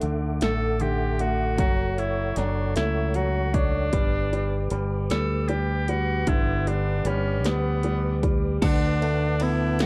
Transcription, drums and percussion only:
0.01 closed hi-hat medium
0.41 snare medium
0.41 closed hi-hat medium
0.80 closed hi-hat medium
1.19 closed hi-hat medium
1.58 kick loud
1.58 closed hi-hat medium
1.98 closed hi-hat soft
2.36 snare soft
2.36 closed hi-hat medium
2.76 snare medium
2.76 closed hi-hat medium
3.14 closed hi-hat soft
3.54 kick medium
3.54 closed hi-hat medium
3.93 kick loud
3.93 closed hi-hat medium
4.33 closed hi-hat soft
4.70 closed hi-hat medium
5.10 snare medium
5.10 closed hi-hat medium
5.49 closed hi-hat medium
5.88 closed hi-hat medium
6.27 kick loud
6.27 closed hi-hat medium
6.67 closed hi-hat medium
7.05 closed hi-hat medium
7.44 snare medium
7.44 closed hi-hat medium
7.83 closed hi-hat soft
8.23 kick medium
8.23 closed hi-hat medium
8.62 kick loud
8.62 crash loud
8.62 ride medium
9.02 ride soft
9.40 ride medium
9.79 snare loud
9.79 ride medium

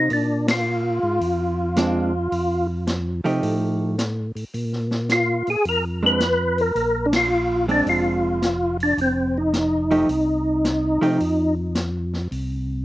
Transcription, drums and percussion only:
0.10 open hi-hat soft
0.48 snare medium
0.48 ride medium
1.21 open hi-hat soft
1.76 snare medium
1.76 closed hi-hat medium
2.32 open hi-hat soft
2.87 snare medium
2.87 closed hi-hat medium
3.25 open hi-hat soft
3.43 open hi-hat soft
3.98 snare medium
3.98 closed hi-hat medium
4.36 open hi-hat soft
4.54 open hi-hat soft
4.73 snare soft
4.91 snare soft
5.09 snare medium
5.09 closed hi-hat soft
5.47 open hi-hat soft
5.65 open hi-hat soft
6.20 snare medium
6.20 closed hi-hat soft
6.58 open hi-hat soft
6.76 open hi-hat soft
7.13 snare medium
7.13 ride medium
7.69 open hi-hat soft
7.87 open hi-hat soft
8.42 snare medium
8.42 closed hi-hat soft
8.80 open hi-hat soft
8.98 open hi-hat soft
9.53 snare medium
9.53 closed hi-hat medium
9.91 open hi-hat soft
10.09 open hi-hat soft
10.65 snare medium
10.65 closed hi-hat soft
11.03 open hi-hat soft
11.20 open hi-hat soft
11.75 snare medium
11.75 closed hi-hat medium
12.13 snare soft
12.32 open hi-hat soft

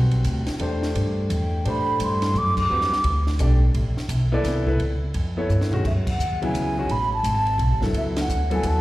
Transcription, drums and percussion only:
0.11 ride soft
0.24 hi-hat pedal soft
0.24 ride medium
0.47 snare soft
0.47 ride soft
0.59 ride medium
0.83 snare soft
0.95 ride medium
1.30 hi-hat pedal soft
1.30 ride medium
1.65 ride medium
2.00 hi-hat pedal medium
2.00 ride medium
2.22 snare soft
2.22 ride medium
2.35 hi-hat pedal soft
2.57 kick medium
2.57 crash medium
2.81 snare soft
2.93 snare soft
3.04 ride medium
3.27 snare soft
3.39 hi-hat pedal soft
3.39 ride medium
3.74 ride medium
3.97 snare soft
4.09 hi-hat pedal medium
4.09 ride medium
4.44 snare soft
4.44 hi-hat pedal soft
4.44 ride medium
4.67 kick medium
4.80 ride medium
5.14 ride medium
5.50 hi-hat pedal medium
5.61 snare medium
5.73 floor tom medium
5.85 kick medium
5.85 crash medium
6.07 kick medium
6.07 crash medium
6.20 hi-hat pedal medium
6.42 ride soft
6.55 hi-hat pedal soft
6.55 ride medium
6.89 ride medium
7.24 hi-hat pedal medium
7.24 ride medium
7.47 ride soft
7.59 ride medium
7.82 snare soft
7.94 ride medium
8.16 snare medium
8.16 ride medium
8.30 hi-hat pedal medium
8.51 ride soft
8.63 hi-hat pedal soft
8.63 ride medium

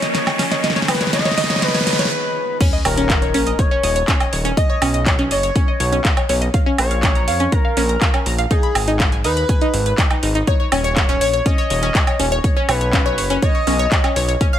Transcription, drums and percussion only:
0.02 snare medium
0.02 closed hi-hat medium
0.15 snare loud
0.15 closed hi-hat medium
0.27 snare medium
0.27 closed hi-hat soft
0.27 high woodblock medium
0.39 snare loud
0.39 open hi-hat loud
0.51 snare medium
0.51 closed hi-hat medium
0.64 snare loud
0.64 closed hi-hat medium
0.70 snare medium
0.76 snare medium
0.76 closed hi-hat soft
0.82 snare medium
0.88 snare loud
0.88 open hi-hat loud
0.88 high woodblock medium
0.95 snare loud
1.01 snare medium
1.01 closed hi-hat medium
1.07 snare medium
1.13 snare loud
1.13 closed hi-hat medium
1.19 snare medium
1.25 snare medium
1.25 closed hi-hat soft
1.31 snare medium
1.38 snare loud
1.38 open hi-hat loud
1.44 snare loud
1.50 snare loud
1.50 closed hi-hat medium
1.56 snare loud
1.62 snare loud
1.62 closed hi-hat medium
1.68 snare medium
1.75 snare loud
1.75 open hi-hat medium
1.81 snare medium
1.87 snare loud
1.87 open hi-hat loud
1.93 snare loud
1.99 snare loud
1.99 closed hi-hat medium
2.05 snare loud
2.61 kick loud
2.61 closed hi-hat medium
2.61 crash loud
2.85 open hi-hat loud
2.85 high woodblock medium
2.97 closed hi-hat medium
3.10 kick loud
3.10 clap loud
3.10 closed hi-hat medium
3.22 closed hi-hat soft
3.34 open hi-hat loud
3.47 closed hi-hat medium
3.59 kick loud
3.59 closed hi-hat medium
3.83 open hi-hat loud
3.96 closed hi-hat medium
4.08 kick loud
4.08 clap loud
4.08 closed hi-hat medium
4.20 closed hi-hat soft
4.20 high woodblock medium
4.33 open hi-hat loud
4.45 closed hi-hat medium
4.57 kick loud
4.57 closed hi-hat medium
4.82 open hi-hat loud
4.82 high woodblock medium
4.94 closed hi-hat medium
5.06 kick loud
5.06 clap loud
5.06 closed hi-hat medium
5.19 closed hi-hat soft
5.31 open hi-hat loud
5.43 closed hi-hat medium
5.56 kick loud
5.56 closed hi-hat medium
5.80 open hi-hat loud
5.92 closed hi-hat medium
6.05 kick loud
6.05 clap loud
6.05 closed hi-hat medium
6.17 closed hi-hat soft
6.17 high woodblock medium
6.29 open hi-hat loud
6.42 closed hi-hat medium
6.54 kick loud
6.54 closed hi-hat medium
6.78 open hi-hat loud
6.78 high woodblock medium
6.91 closed hi-hat medium
7.03 kick loud
7.03 clap loud
7.03 closed hi-hat medium
7.15 closed hi-hat soft
7.28 open hi-hat loud
7.40 closed hi-hat medium
7.52 kick loud
7.52 closed hi-hat medium
7.77 open hi-hat loud
7.89 closed hi-hat medium
8.01 kick loud
8.01 clap loud
8.01 closed hi-hat medium
8.14 closed hi-hat soft
8.14 high woodblock medium
8.26 open hi-hat loud
8.38 closed hi-hat medium
8.51 kick loud
8.51 closed hi-hat medium
8.63 closed hi-hat soft
8.75 open hi-hat loud
8.75 high woodblock medium
8.88 closed hi-hat medium
9.00 kick loud
9.00 clap loud
9.00 closed hi-hat medium
9.12 closed hi-hat soft
9.24 open hi-hat loud
9.37 closed hi-hat medium
9.49 kick loud
9.49 closed hi-hat medium
9.61 closed hi-hat soft
9.74 open hi-hat loud
9.86 closed hi-hat soft
9.98 kick loud
9.98 clap loud
9.98 closed hi-hat medium
10.11 closed hi-hat soft
10.11 high woodblock medium
10.23 open hi-hat loud
10.35 closed hi-hat soft
10.47 kick loud
10.47 closed hi-hat medium
10.72 open hi-hat loud
10.72 high woodblock medium
10.84 closed hi-hat medium
10.96 kick loud
10.96 clap loud
10.96 closed hi-hat medium
11.09 closed hi-hat soft
11.21 open hi-hat loud
11.33 closed hi-hat soft
11.46 kick loud
11.46 closed hi-hat medium
11.70 open hi-hat loud
11.83 closed hi-hat medium
11.95 kick loud
11.95 clap loud
11.95 closed hi-hat medium
12.07 closed hi-hat soft
12.07 high woodblock medium
12.20 open hi-hat loud
12.32 closed hi-hat medium
12.44 kick loud
12.44 closed hi-hat medium
12.69 open hi-hat loud
12.69 high woodblock medium
12.81 closed hi-hat medium
12.93 kick loud
12.93 clap loud
12.93 closed hi-hat medium
13.06 closed hi-hat soft
13.18 open hi-hat loud
13.30 closed hi-hat medium
13.42 kick loud
13.42 closed hi-hat medium
13.67 open hi-hat loud
13.79 closed hi-hat medium
13.92 kick loud
13.92 clap loud
13.92 closed hi-hat medium
14.04 closed hi-hat soft
14.04 high woodblock medium
14.16 open hi-hat loud
14.29 closed hi-hat medium
14.41 kick loud
14.41 closed hi-hat medium

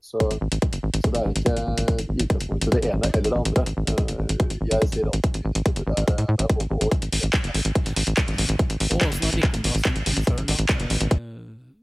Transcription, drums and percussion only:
0.20 kick loud
0.20 closed hi-hat medium
0.31 closed hi-hat medium
0.52 closed hi-hat medium
0.62 kick loud
0.62 closed hi-hat medium
0.73 closed hi-hat medium
0.94 closed hi-hat medium
1.04 kick loud
1.04 closed hi-hat medium
1.15 closed hi-hat medium
1.36 closed hi-hat medium
1.46 kick loud
1.46 closed hi-hat medium
1.57 closed hi-hat medium
1.78 closed hi-hat medium
1.88 kick loud
1.88 closed hi-hat medium
1.99 closed hi-hat medium
2.19 closed hi-hat medium
2.30 kick loud
2.30 closed hi-hat medium
2.40 closed hi-hat medium
2.61 closed hi-hat medium
2.72 kick loud
2.72 closed hi-hat medium
2.82 closed hi-hat medium
3.03 closed hi-hat medium
3.14 kick loud
3.14 closed hi-hat medium
3.24 closed hi-hat medium
3.45 closed hi-hat medium
3.56 kick loud
3.56 closed hi-hat medium
3.66 closed hi-hat medium
3.87 closed hi-hat medium
3.98 kick loud
3.98 closed hi-hat medium
4.08 closed hi-hat medium
4.29 closed hi-hat medium
4.40 kick loud
4.40 closed hi-hat medium
4.50 closed hi-hat medium
4.71 closed hi-hat medium
4.82 kick loud
4.82 closed hi-hat medium
4.92 closed hi-hat medium
5.13 closed hi-hat medium
5.24 kick loud
5.24 closed hi-hat medium
5.34 closed hi-hat medium
5.55 closed hi-hat medium
5.66 kick loud
5.66 closed hi-hat medium
5.76 closed hi-hat medium
5.97 closed hi-hat medium
6.08 kick loud
6.08 closed hi-hat medium
6.18 closed hi-hat medium
6.39 closed hi-hat medium
6.50 kick loud
6.50 closed hi-hat medium
6.60 closed hi-hat medium
6.81 closed hi-hat medium
6.91 kick loud
6.91 closed hi-hat medium
7.02 closed hi-hat medium
7.13 open hi-hat loud
7.23 closed hi-hat medium
7.33 kick loud
7.33 clap loud
7.33 closed hi-hat medium
7.44 closed hi-hat medium
7.54 open hi-hat loud
7.65 closed hi-hat medium
7.75 kick loud
7.75 closed hi-hat medium
7.86 closed hi-hat medium
7.96 open hi-hat loud
8.07 closed hi-hat medium
8.17 kick loud
8.17 clap loud
8.17 closed hi-hat medium
8.28 closed hi-hat medium
8.38 open hi-hat loud
8.49 closed hi-hat medium
8.59 kick loud
8.59 closed hi-hat medium
8.70 closed hi-hat medium
8.80 open hi-hat loud
8.91 closed hi-hat medium
9.01 kick loud
9.01 clap loud
9.01 closed hi-hat medium
9.12 closed hi-hat medium
9.22 open hi-hat loud
9.33 closed hi-hat medium
9.43 kick loud
9.43 clap medium
9.43 closed hi-hat medium
9.54 closed hi-hat medium
9.64 open hi-hat loud
9.75 closed hi-hat medium
9.85 kick loud
9.85 clap loud
9.85 closed hi-hat medium
9.96 closed hi-hat medium
10.06 open hi-hat loud
10.17 closed hi-hat medium
10.27 kick loud
10.27 closed hi-hat medium
10.38 closed hi-hat medium
10.48 open hi-hat loud
10.59 closed hi-hat medium
10.69 kick loud
10.69 clap loud
10.69 closed hi-hat medium
10.80 closed hi-hat medium
10.90 open hi-hat loud
11.01 closed hi-hat medium
11.11 kick loud
11.11 closed hi-hat medium

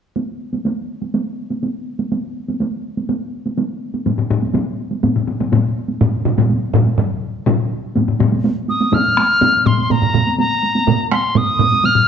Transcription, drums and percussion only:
0.16 taiko high medium
0.53 taiko high soft
0.65 taiko high medium
1.02 taiko high soft
1.14 taiko high medium
1.50 taiko high soft
1.63 taiko high soft
1.99 taiko high soft
2.12 taiko high medium
2.48 taiko high soft
2.60 taiko high medium
2.97 taiko high soft
3.09 taiko high medium
3.46 taiko high soft
3.58 taiko high medium
3.94 taiko high soft
4.06 taiko low-mid soft
4.06 taiko high medium
4.18 taiko low-mid medium
4.30 taiko low-mid medium
4.42 taiko high soft
4.54 taiko low-mid medium
4.54 taiko high medium
4.91 taiko high soft
5.03 taiko low-mid medium
5.03 taiko high medium
5.16 taiko low-mid medium
5.27 taiko low-mid soft
5.40 taiko low-mid medium
5.40 taiko high soft
5.52 taiko low-mid medium
5.52 taiko high medium
5.89 taiko high soft
6.01 taiko low-mid medium
6.01 taiko mid medium
6.01 taiko high medium
6.25 taiko low-mid medium
6.25 taiko mid medium
6.38 taiko low-mid medium
6.38 taiko mid medium
6.38 taiko high medium
6.49 taiko high medium
6.74 taiko low-mid medium
6.74 taiko mid medium
6.86 taiko high soft
6.98 taiko low-mid medium
6.98 taiko mid medium
7.47 taiko low-mid medium
7.47 taiko mid medium
7.96 taiko low-mid medium
7.96 taiko high medium
8.08 taiko low-mid medium
8.20 taiko low-mid medium
8.20 taiko high medium
8.32 taiko high medium
8.44 taiko high medium
8.68 taiko high soft
8.81 taiko high medium
8.93 taiko low-mid medium
8.93 taiko high medium
9.17 taiko rim medium
9.17 taiko high medium
9.41 taiko low-mid medium
9.41 taiko high medium
9.66 taiko low-mid medium
9.66 taiko high medium
9.78 taiko high medium
9.90 taiko mid medium
9.90 taiko high medium
10.02 taiko mid medium
10.14 taiko mid medium
10.14 taiko high medium
10.27 taiko high medium
10.39 taiko high medium
10.63 taiko high soft
10.75 taiko high medium
10.87 taiko mid medium
10.87 taiko high medium
11.11 taiko rim medium
11.11 taiko high medium
11.35 taiko mid medium
11.35 taiko high medium
11.59 taiko mid medium
11.59 taiko high soft
11.72 taiko high soft
11.83 taiko low-mid medium
11.83 taiko high medium
11.95 taiko low-mid medium

